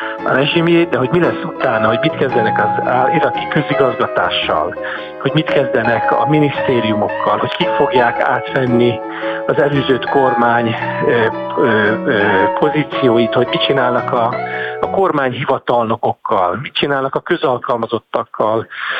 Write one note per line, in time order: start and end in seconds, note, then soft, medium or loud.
0.00 0.18 C#4 soft
0.00 0.18 E4 soft
0.00 0.18 A4 medium
0.00 0.69 C#5 medium
0.18 0.40 E2 medium
0.18 0.52 C#4 medium
0.18 0.51 E4 medium
0.18 0.51 G#4 medium
0.18 0.50 A4 medium
0.51 0.99 E2 medium
0.51 0.70 C#4 soft
0.51 0.72 E4 soft
0.51 0.71 A4 soft
0.71 1.04 C#4 medium
0.71 1.03 E4 medium
0.71 1.04 G#4 medium
0.71 1.03 A4 medium
1.04 1.22 C#4 soft
1.04 1.22 E4 medium
1.04 1.24 A4 soft
1.23 1.79 E2 medium
1.23 1.57 C#4 medium
1.23 1.56 E4 medium
1.23 1.57 G#4 medium
1.23 1.54 B4 medium
1.55 1.75 C#4 soft
1.55 1.76 E4 soft
1.55 1.76 B4 soft
1.61 2.09 G#4 medium
1.61 2.08 E5 loud
1.76 2.10 C#4 medium
1.76 2.09 E4 medium
1.76 2.10 G#4 medium
1.76 2.08 B4 medium
2.09 2.22 B1 medium
2.09 2.28 C#4 soft
2.09 2.29 E4 soft
2.09 2.29 B4 medium
2.29 2.98 B1 medium
2.29 2.62 C#4 medium
2.29 2.62 E4 medium
2.29 2.63 G#4 medium
2.29 2.60 B4 medium
2.29 2.84 G#5 loud
2.33 2.81 B4 medium
2.62 2.81 C#4 soft
2.62 2.81 E4 soft
2.62 2.82 B4 soft
2.81 3.15 C#4 medium
2.81 3.14 E4 medium
2.81 3.15 G#4 medium
2.81 3.12 B4 medium
2.86 3.34 B4 medium
2.86 3.37 G#5 medium
3.14 3.34 C#4 soft
3.14 3.34 E4 soft
3.14 3.34 B4 soft
3.33 3.91 D#2 medium
3.33 3.68 D#4 medium
3.33 3.68 F#4 medium
3.33 3.68 G#4 medium
3.33 3.67 C5 medium
3.38 3.68 C5 medium
3.38 3.71 F#5 medium
3.69 3.88 D#4 soft
3.69 3.88 F#4 soft
3.69 3.89 G#4 medium
3.69 3.88 C5 soft
3.69 3.91 E5 medium
3.88 4.22 D#4 medium
3.88 4.22 F#4 medium
3.88 5.25 F#4 medium
3.88 4.22 G#4 medium
3.88 4.21 C5 medium
3.88 4.02 E5 medium
4.02 5.25 D#5 medium
4.22 4.35 D#2 medium
4.22 4.42 D#4 soft
4.22 4.42 F#4 soft
4.22 4.42 C5 soft
4.42 5.11 D#2 medium
4.42 4.76 D#4 medium
4.42 4.76 F#4 medium
4.42 4.75 G#4 medium
4.42 4.75 C5 medium
4.76 4.95 D#4 soft
4.76 4.96 F#4 soft
4.76 4.95 C5 medium
4.96 5.29 D#4 medium
4.96 5.28 F#4 medium
4.96 5.29 G#4 medium
4.96 5.27 C5 medium
5.28 5.47 D#4 soft
5.28 5.48 F#4 soft
5.28 5.48 C5 medium
5.47 6.04 C#2 loud
5.47 5.81 D#4 medium
5.47 5.80 G#4 medium
5.47 5.81 C#5 medium
5.47 5.79 D#5 medium
5.81 6.01 D#4 soft
5.81 6.01 G#4 soft
5.81 6.01 D#5 soft
5.85 6.33 B4 medium
5.85 6.32 G#5 loud
6.02 6.35 D#4 medium
6.02 6.35 G#4 medium
6.02 6.34 C#5 medium
6.02 6.34 D#5 medium
6.34 6.47 G#1 medium
6.34 6.54 D#4 soft
6.34 6.55 G#4 soft
6.34 6.54 D#5 soft
6.54 7.23 G#1 medium
6.54 6.88 D#4 medium
6.54 6.88 G#4 medium
6.54 6.88 C#5 medium
6.54 6.87 D#5 medium
6.54 7.08 B5 loud
6.58 7.06 D#5 medium
6.88 7.07 D#4 soft
6.88 7.08 G#4 soft
6.88 7.08 D#5 soft
7.08 7.41 D#4 medium
7.08 7.41 G#4 medium
7.08 7.41 C#5 medium
7.08 7.40 D#5 medium
7.08 7.58 D#5 medium
7.08 7.63 B5 medium
7.41 7.61 D#4 soft
7.41 7.61 G#4 soft
7.41 7.61 D#5 medium
7.61 8.17 C#2 medium
7.61 7.94 E4 medium
7.61 7.94 G#4 medium
7.61 7.94 A4 medium
7.61 7.94 C#5 medium
7.61 7.93 C#5 medium
7.61 7.91 A5 medium
7.95 8.15 E4 soft
7.95 8.15 G#4 soft
7.95 8.14 A4 medium
7.95 8.14 B4 medium
7.95 8.15 G#5 medium
8.15 8.48 E4 medium
8.15 8.48 G#4 medium
8.15 8.47 A4 medium
8.15 9.51 A4 medium
8.15 8.47 C#5 medium
8.15 9.50 F#5 medium
8.47 8.60 E2 medium
8.47 8.67 E4 soft
8.47 8.68 G#4 soft
8.47 8.67 A4 soft
8.66 9.35 E2 loud
8.66 9.01 E4 medium
8.66 9.01 G#4 medium
8.66 9.00 A4 medium
8.66 9.01 C#5 medium
9.01 9.21 E4 soft
9.01 9.21 G#4 soft
9.01 9.20 A4 soft
9.21 9.54 E4 medium
9.21 9.54 G#4 medium
9.21 9.54 A4 medium
9.21 9.53 C#5 medium
9.55 9.74 E4 soft
9.55 9.74 G#4 soft
9.55 9.74 A4 medium
9.72 10.29 E2 medium
9.72 10.07 E4 medium
9.72 10.07 G#4 loud
9.72 10.07 B4 medium
9.72 10.07 D5 loud
10.07 10.27 E4 soft
10.07 10.27 G#4 soft
10.07 10.57 B4 medium
10.07 10.27 D5 medium
10.07 10.56 G#5 medium
10.27 10.60 E4 medium
10.27 10.60 G#4 medium
10.27 10.59 B4 medium
10.27 10.58 D5 medium
10.58 10.71 B1 medium
10.58 10.79 E4 soft
10.58 10.79 G#4 soft
10.58 10.79 D5 soft
10.77 11.47 B1 medium
10.77 11.13 E4 medium
10.77 11.12 G#4 medium
10.77 11.13 B4 medium
10.77 11.11 D5 medium
10.82 11.31 D5 medium
10.82 11.33 B5 loud
11.12 11.31 E4 soft
11.12 11.31 G#4 soft
11.12 11.32 D5 soft
11.31 11.65 E4 medium
11.31 11.64 G#4 medium
11.31 11.65 B4 medium
11.31 11.63 D5 medium
11.31 11.83 D5 medium
11.31 11.83 B5 medium
11.64 11.85 E4 soft
11.64 11.85 G#4 soft
11.64 11.85 D5 soft
11.84 12.40 F#2 medium
11.84 12.18 E4 medium
11.84 12.19 F#4 medium
11.84 12.18 A#4 medium
11.84 12.18 C#5 medium
12.19 12.39 E4 soft
12.19 12.39 F#4 soft
12.19 12.38 C#5 soft
12.19 12.70 C#5 medium
12.19 12.69 A#5 medium
12.39 12.72 E4 medium
12.39 12.73 F#4 medium
12.39 12.72 A#4 medium
12.39 12.71 C#5 medium
12.71 12.84 C#2 medium
12.71 12.91 E4 soft
12.71 12.90 F#4 soft
12.71 12.90 C#5 soft
12.91 13.61 C#2 medium
12.91 13.24 E4 medium
12.91 13.25 F#4 medium
12.91 13.24 A#4 medium
12.91 13.23 C#5 medium
12.95 13.44 E5 medium
12.95 13.47 C#6 loud
13.24 13.44 E4 soft
13.24 13.44 F#4 soft
13.24 13.44 C#5 medium
13.44 13.78 E4 medium
13.44 13.78 F#4 medium
13.44 13.78 A#4 medium
13.44 13.77 C#5 medium
13.44 13.96 C#6 medium
13.49 13.97 E5 medium
13.78 13.99 E4 soft
13.78 13.97 F#4 soft
13.78 13.97 C#5 soft
13.98 14.55 B1 medium
13.98 14.32 F#4 medium
13.98 14.31 B4 medium
13.98 14.32 D#5 medium
13.98 14.29 F#5 medium
14.31 14.51 F#4 soft
14.31 14.99 A4 medium
14.31 14.52 B4 soft
14.31 14.51 F#5 medium
14.31 14.99 F#5 loud
14.52 14.85 F#4 medium
14.52 14.84 B4 medium
14.52 14.85 D#5 medium
14.52 14.84 F#5 medium
14.84 14.97 F#2 medium
14.84 14.99 F#4 soft
14.84 14.99 B4 soft
14.84 14.99 F#5 soft